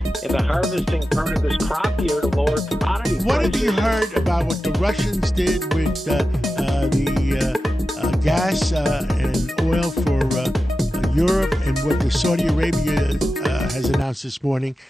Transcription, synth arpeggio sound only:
0.05 D#5
0.29 D#4
0.63 D#5
0.88 D#4
1.26 D#5
1.50 D#4
1.84 D#5
2.08 D#4
2.47 D#5
2.71 D#4
3.05 D#5
3.30 D#4
3.54 D#4
3.68 D#4
3.78 C#4
3.92 D#4
4.26 D#4
4.41 D#4
4.65 D#5
4.89 D#4
4.99 D#4
5.23 D#5
5.47 D#4
5.62 D#4
5.86 D#5
6.10 D#4
6.20 D#4
6.44 D#5
6.68 D#4
6.83 D#4
7.07 D#5
7.31 D#4
7.41 D#4
7.65 D#5
7.89 D#4
8.04 D#4
8.28 D#5
8.52 D#4
8.62 D#4
8.86 D#5
9.10 D#4
9.24 D#4
9.49 D#5
9.73 D#4
9.83 D#4
10.07 D#5
10.31 D#4
10.46 D#4
10.70 D#5
10.94 D#4
11.04 D#4
11.28 D#4
11.42 A#4
11.52 F4
11.67 D#4
11.76 D#5
11.91 A#4
12.15 D#4
12.25 D#4
12.39 D#5
12.73 D#4
12.87 D#4
12.97 D#5
13.36 D#4
13.46 D#4
13.60 D#5
13.94 D#4

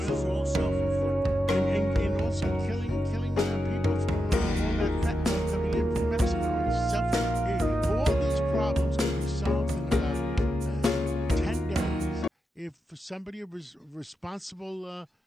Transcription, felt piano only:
Already playing: D#4 F4 F#4 G#4 A#4
0.07 D#4 F4 F#4 G#4
0.54 C#4 D#4 F#4 A#4
1.01 C#4 D#4 F#4 A#4
1.48 C#4 D#4 F#4 A#4
1.94 C#4 D#4 F#4 A#4
2.42 C#4 D#4 F#4 C#5
2.89 C#4 D#4 F#4 C#5
3.36 C#4 D#4 F#4 G#4
3.84 C#4 D#4 F#4 A#4
4.32 D#3 A#3 D#4 F4 F#4 A#4
4.79 A#3 D#4 F4 F#4 G#4
5.26 A#3 D#4 F4 F#4 C#5
5.72 A#3 D#4 F4 F#4 G#4
6.19 A#3 D#4 F4 F#4 A#4
6.67 A#3 D#4 F4 F#4 A#4
7.13 A#3 D#4 F4 F#4 A#4
7.60 A#3 D#4 F4 F#4 A#4
8.06 C#3 A#3 C#4 F4 G#4 A#4
8.52 A#3 C#4 F4 G#4 A#4
8.99 A#3 C#4 F4 G#4 A#4
9.46 A#3 C#4 F4 G#4 C#5
9.91 A#3 C#4 F4 G#4 A#4
10.38 A#3 C#4 F4 G#4 A#4
10.83 A#3 C#4 F4 G#4 C#5
11.29 D#3 A#3 D#4 F4 F#4 A#4
12.22 A#3 D#4 F4 F#4 C#5

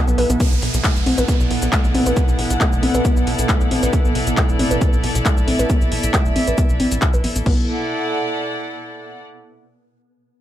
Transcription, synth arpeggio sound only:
0.08 B3
0.18 B4
0.30 B3
0.40 B3
0.84 A3
1.06 C4
1.18 B4
1.28 B3
1.73 A3
1.95 C4
2.06 B4
2.17 B3
2.61 A3
2.83 C4
2.94 B4
3.05 B3
3.49 A3
3.71 C4
3.83 B4
3.93 B3
4.37 A3
4.59 C4
4.71 B4
4.81 B3
5.25 A3
5.48 C4
5.59 B4
5.70 B3
6.14 A3
6.36 C4
6.47 B4
6.58 B3
6.80 C4
7.02 F#4
7.14 B4
7.24 B3
7.36 B3
7.46 B3

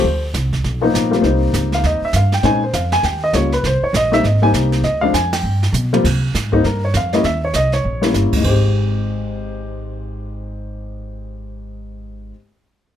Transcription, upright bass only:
0.03 D2
0.34 C2
0.64 B1
0.94 A#1
1.24 C2
1.53 C#2
1.84 D#2
2.02 muted upright bass stroke
2.13 G2
2.43 A#2
2.74 F2
3.03 D#2
3.33 C#2
3.63 C2
3.82 muted upright bass stroke
3.93 A#1
4.23 G#1
4.53 C2
4.83 D2
5.14 F2
5.43 G2
5.73 B2
6.05 C3
6.34 G#2
6.64 G2
6.94 F2
7.24 D#2
7.54 C2
7.84 A#1
8.14 G1
8.32 muted upright bass stroke
8.44 G#1

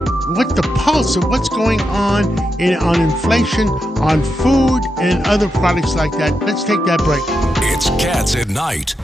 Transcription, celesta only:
0.07 D6
0.65 C6
1.22 B5
1.51 C6
2.38 G5
2.96 A5
3.24 C6
3.53 B5
4.69 A5
4.97 G5
5.55 A5
5.84 B5
6.70 D6
6.99 C6
7.57 A5
7.86 G5

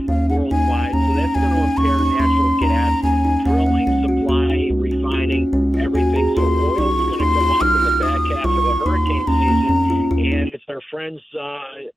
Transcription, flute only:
0.09 F5
0.30 F#5
0.51 G#5
0.93 A#5
1.35 G#5
1.77 C#6
2.20 C6
2.62 A#5
3.04 G#5
3.46 F#5
5.95 G#5
6.16 A#5
6.36 C6
6.78 C#6
7.13 C#6
7.20 C6
7.61 F6
8.03 D#6
8.45 C#6
8.86 C6
9.28 A#5

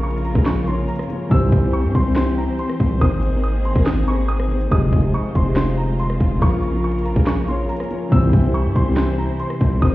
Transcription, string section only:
Already playing: C#3 A#3 F4 A#4
1.31 E3 C4 G4 C5
3.01 D#3 A#3 G#4
4.71 D#3 G#3 F4 C5
6.42 C#3 A#3 A#4
8.12 C3 G3 E4 C5
9.82 G#3 D#4 A#4

